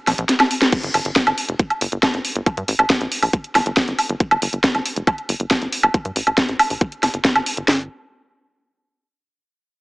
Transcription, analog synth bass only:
0.07 A#1
0.18 A#1
0.83 G1
0.94 G1
1.05 G1
1.27 G1
1.49 F1
1.81 G1
1.92 G1
2.14 G1
2.36 G1
2.57 G2
2.68 A1
2.79 A1
3.01 A#1
3.22 A#1
3.55 G1
3.66 G1
3.88 G1
4.09 G1
4.31 G1
4.42 G1
4.53 G1
4.75 G1
4.96 F1
5.29 G1
5.40 G1
5.62 G1
5.83 G1
6.05 G2
6.16 A1
6.27 A1
6.49 A#1
6.70 A#1
7.03 G1
7.14 G1
7.36 G1
7.57 G1
7.68 G1

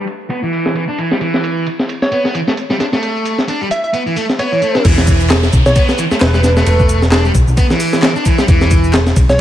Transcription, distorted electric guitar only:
0.30 B3
0.43 E3
0.75 E3
0.88 D4
0.98 E3
1.11 G3
1.21 E3
2.12 B3
2.25 B3
2.34 E3
2.47 A3
2.70 G3
2.80 D4
2.93 A3
3.48 D4
3.61 G3
3.93 B3
4.07 E3
4.16 A3
4.39 B3
4.52 E3
4.62 A3
4.75 D4
4.85 E3
5.76 B3
5.89 B3
5.99 E3
6.12 A3
6.34 G3
6.44 D4
6.57 A3
7.12 D4
7.25 G3
7.57 B3
7.70 E3
8.03 E3
8.16 D4
8.25 E3
8.38 G3
8.48 E3

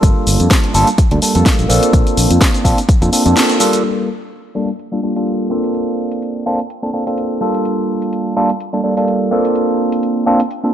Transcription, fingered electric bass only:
0.03 G1
0.27 G1
0.40 F2
0.75 G1
0.98 muted fingered electric bass stroke
1.12 D2
1.35 F2
1.59 A#1
1.70 A#1
1.94 A#1
2.17 A#1
2.31 F2
2.65 A#1
3.02 F2
3.26 F2

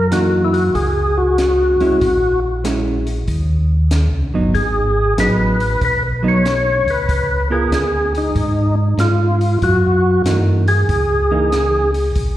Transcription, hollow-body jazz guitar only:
0.11 E3 A#3 D#4
1.80 G#3 C#4 E4
2.64 G#3 C#4 E4
4.34 F#3 B3 D#4
5.18 F#3 B3 D#4
6.23 F#3 B3 D#4
7.50 B3 F4 A#4
10.27 E3 A#3 D#4
11.31 E3 A#3 D#4

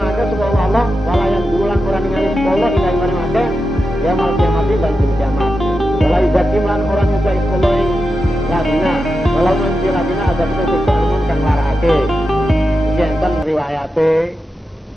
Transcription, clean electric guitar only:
Already playing: D#4
1.14 F4
2.16 D#4
2.36 C#4
2.57 D#4
2.77 F4
4.19 G4
4.39 G#4
5.41 G4
5.60 F4
5.80 G4
6.01 D#4
7.63 F4
8.65 D#4
8.85 C#4
9.05 D#4
9.25 F4
10.68 G4
10.88 G#4
11.89 G4
12.09 F4
12.29 G4
12.49 D#4

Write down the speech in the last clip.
akeh sapa Allah wala yang gurulan orang ningali Allah ilahi maring akeh ya mal kiamatin dan dina kiamat. Wala izakim lan orang nyucai sapa Allah ing ladina, walau ing ladina ada putih siksa alimun kang larakake. Iki enten riwayate